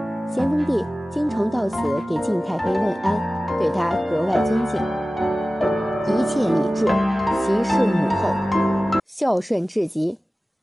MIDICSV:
0, 0, Header, 1, 2, 480
1, 0, Start_track
1, 0, Key_signature, -2, "major"
1, 0, Tempo, 887574
1, 934, Time_signature, 6, 3, 24, 8
1, 1885, Tempo, 855920
1, 3325, Tempo, 826446
1, 5036, End_track
2, 0, Start_track
2, 0, Title_t, "Felt piano"
2, 0, Program_c, 0, 0
2, 0, Control_c, 0, 64, 127
2, 0, Note_on_c, 0, 45, 55
2, 0, Note_on_c, 0, 52, 37
2, 0, Note_on_c, 0, 61, 45
2, 0, Note_on_c, 0, 76, 53
2, 0, Note_on_c, 0, 81, 55
2, 0, Note_on_c, 0, 85, 72
2, 188, Note_off_c, 0, 45, 0
2, 195, Note_off_c, 0, 52, 0
2, 203, Note_off_c, 0, 61, 0
2, 210, Note_on_c, 0, 41, 50
2, 214, Control_c, 0, 64, 0
2, 303, Control_c, 0, 64, 127
2, 454, Note_on_c, 0, 48, 37
2, 666, Note_off_c, 0, 85, 0
2, 675, Note_off_c, 0, 76, 0
2, 677, Note_off_c, 0, 81, 0
2, 696, Note_on_c, 0, 57, 38
2, 913, Note_off_c, 0, 41, 0
2, 921, Note_off_c, 0, 48, 0
2, 928, Note_off_c, 0, 57, 0
2, 934, Note_on_c, 0, 77, 46
2, 935, Note_on_c, 0, 46, 46
2, 935, Note_on_c, 0, 84, 58
2, 942, Control_c, 0, 64, 0
2, 963, Note_on_c, 0, 82, 56
2, 975, Note_off_c, 0, 84, 0
2, 1001, Note_on_c, 0, 84, 62
2, 1007, Note_off_c, 0, 82, 0
2, 1047, Control_c, 0, 64, 127
2, 1168, Note_on_c, 0, 82, 51
2, 1174, Note_off_c, 0, 84, 0
2, 1178, Note_on_c, 0, 60, 29
2, 1180, Note_on_c, 0, 62, 25
2, 1183, Note_on_c, 0, 70, 35
2, 1393, Note_off_c, 0, 82, 0
2, 1401, Note_on_c, 0, 81, 66
2, 1410, Note_off_c, 0, 60, 0
2, 1414, Note_off_c, 0, 62, 0
2, 1416, Note_off_c, 0, 70, 0
2, 1418, Note_on_c, 0, 60, 37
2, 1422, Note_on_c, 0, 62, 33
2, 1424, Note_on_c, 0, 70, 42
2, 1442, Note_on_c, 0, 79, 52
2, 1446, Note_off_c, 0, 81, 0
2, 1485, Note_off_c, 0, 79, 0
2, 1485, Note_on_c, 0, 81, 64
2, 1629, Note_off_c, 0, 77, 0
2, 1653, Note_off_c, 0, 81, 0
2, 1653, Note_on_c, 0, 82, 70
2, 1657, Note_on_c, 0, 41, 50
2, 1794, Note_off_c, 0, 60, 0
2, 1797, Note_off_c, 0, 62, 0
2, 1798, Note_off_c, 0, 70, 0
2, 1882, Note_on_c, 0, 84, 66
2, 1886, Note_on_c, 0, 60, 37
2, 1891, Note_on_c, 0, 62, 32
2, 1892, Note_on_c, 0, 70, 44
2, 1894, Note_off_c, 0, 82, 0
2, 2108, Note_off_c, 0, 84, 0
2, 2121, Note_on_c, 0, 77, 71
2, 2122, Note_off_c, 0, 60, 0
2, 2126, Note_off_c, 0, 62, 0
2, 2126, Note_off_c, 0, 70, 0
2, 2130, Note_on_c, 0, 60, 39
2, 2134, Note_on_c, 0, 62, 37
2, 2134, Note_on_c, 0, 70, 43
2, 2320, Note_off_c, 0, 60, 0
2, 2322, Note_off_c, 0, 62, 0
2, 2322, Note_off_c, 0, 70, 0
2, 2343, Note_off_c, 0, 46, 0
2, 2347, Note_off_c, 0, 41, 0
2, 2357, Note_on_c, 0, 78, 70
2, 2367, Note_on_c, 0, 74, 53
2, 2370, Note_off_c, 0, 77, 0
2, 2372, Control_c, 0, 64, 0
2, 2372, Note_on_c, 0, 38, 60
2, 2372, Note_on_c, 0, 69, 49
2, 2471, Control_c, 0, 64, 127
2, 2582, Note_off_c, 0, 78, 0
2, 2600, Note_on_c, 0, 79, 64
2, 2612, Note_on_c, 0, 54, 39
2, 2612, Note_on_c, 0, 57, 30
2, 2613, Note_on_c, 0, 62, 42
2, 2828, Note_on_c, 0, 78, 70
2, 2835, Note_off_c, 0, 54, 0
2, 2835, Note_off_c, 0, 57, 0
2, 2842, Note_off_c, 0, 62, 0
2, 2843, Note_on_c, 0, 54, 45
2, 2844, Note_on_c, 0, 57, 40
2, 2849, Note_off_c, 0, 79, 0
2, 2851, Note_on_c, 0, 62, 49
2, 3064, Note_off_c, 0, 74, 0
2, 3067, Note_off_c, 0, 69, 0
2, 3075, Note_on_c, 0, 74, 73
2, 3084, Note_on_c, 0, 33, 60
2, 3084, Note_on_c, 0, 66, 59
2, 3085, Note_on_c, 0, 69, 54
2, 3086, Note_off_c, 0, 78, 0
2, 3230, Note_off_c, 0, 54, 0
2, 3230, Note_off_c, 0, 57, 0
2, 3234, Note_off_c, 0, 62, 0
2, 3334, Note_on_c, 0, 54, 45
2, 3335, Note_on_c, 0, 57, 43
2, 3338, Note_on_c, 0, 62, 50
2, 3564, Note_off_c, 0, 54, 0
2, 3565, Note_off_c, 0, 57, 0
2, 3569, Note_off_c, 0, 62, 0
2, 3573, Note_on_c, 0, 54, 47
2, 3574, Note_on_c, 0, 57, 43
2, 3578, Note_on_c, 0, 62, 57
2, 3603, Note_off_c, 0, 74, 0
2, 3764, Note_off_c, 0, 54, 0
2, 3764, Note_off_c, 0, 57, 0
2, 3767, Note_off_c, 0, 62, 0
2, 3786, Note_off_c, 0, 66, 0
2, 3787, Note_off_c, 0, 69, 0
2, 3788, Note_off_c, 0, 33, 0
2, 3791, Note_off_c, 0, 38, 0
2, 3799, Note_on_c, 0, 84, 90
2, 3812, Note_on_c, 0, 76, 61
2, 3812, Note_on_c, 0, 79, 61
2, 3813, Note_on_c, 0, 36, 72
2, 3817, Control_c, 0, 64, 0
2, 3913, Control_c, 0, 64, 127
2, 3978, Note_off_c, 0, 84, 0
2, 3986, Note_on_c, 0, 84, 67
2, 4031, Note_on_c, 0, 82, 84
2, 4036, Note_off_c, 0, 84, 0
2, 4051, Note_on_c, 0, 55, 45
2, 4053, Note_on_c, 0, 60, 43
2, 4056, Note_on_c, 0, 64, 47
2, 4279, Note_on_c, 0, 81, 95
2, 4281, Note_off_c, 0, 55, 0
2, 4286, Note_off_c, 0, 60, 0
2, 4286, Note_off_c, 0, 64, 0
2, 4286, Note_off_c, 0, 82, 0
2, 4290, Note_on_c, 0, 55, 52
2, 4294, Note_on_c, 0, 60, 47
2, 4295, Note_on_c, 0, 64, 59
2, 4505, Note_off_c, 0, 76, 0
2, 4505, Note_off_c, 0, 79, 0
2, 4515, Note_on_c, 0, 82, 92
2, 4530, Note_on_c, 0, 31, 68
2, 4531, Note_off_c, 0, 81, 0
2, 4673, Note_off_c, 0, 55, 0
2, 4676, Note_off_c, 0, 60, 0
2, 4677, Note_off_c, 0, 64, 0
2, 4755, Note_on_c, 0, 84, 105
2, 4766, Note_on_c, 0, 55, 48
2, 4769, Note_off_c, 0, 82, 0
2, 4770, Note_on_c, 0, 60, 45
2, 4772, Note_on_c, 0, 64, 58
2, 4992, Note_off_c, 0, 55, 0
2, 4992, Note_on_c, 0, 88, 104
2, 4994, Note_off_c, 0, 60, 0
2, 4995, Note_off_c, 0, 64, 0
2, 5001, Note_on_c, 0, 55, 55
2, 5002, Note_on_c, 0, 60, 47
2, 5004, Note_on_c, 0, 64, 62
2, 5009, Note_off_c, 0, 84, 0
2, 5036, Note_off_c, 0, 31, 0
2, 5036, Note_off_c, 0, 36, 0
2, 5036, Note_off_c, 0, 55, 0
2, 5036, Note_off_c, 0, 60, 0
2, 5036, Note_off_c, 0, 64, 0
2, 5036, Note_off_c, 0, 88, 0
2, 5036, End_track
0, 0, End_of_file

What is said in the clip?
咸丰帝经常到此给晋太妃问安，对她格外尊敬，一切礼制，习事母后。孝顺至极，